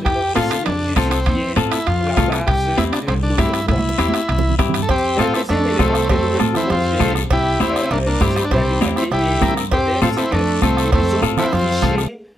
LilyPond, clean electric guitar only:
\new Staff \with { instrumentName = "Clean electric guitar" } { \time 4/4 \key f \major \tempo 4 = 199 r4 <c' f' a'>8 r4. <c' f' a'>8 r8 | r4 <c' f' a'>8 r4. <c' f' a'>8 r8 | r4 <c' e' g'>8 r4. <c' e' g'>8 r8 | r4 <c' e' g'>8 r4. <c' e' g'>8 r8 |
r4 <c' f' a'>8 r4. <c' f' a'>8 r8 | r4 <c' f' a'>8 r4. <c' f' a'>8 r8 | r4 <c' e' g'>8 r4. <c' e' g'>8 r8 | r4 <c' e' g'>8 r4. <c' e' bes'>8 r8 |
r4 <c' f' a'>8 r4. <c' f' a'>8 r8 | r4 <c' f' a'>8 r4. <c' f' a'>8 r8 | }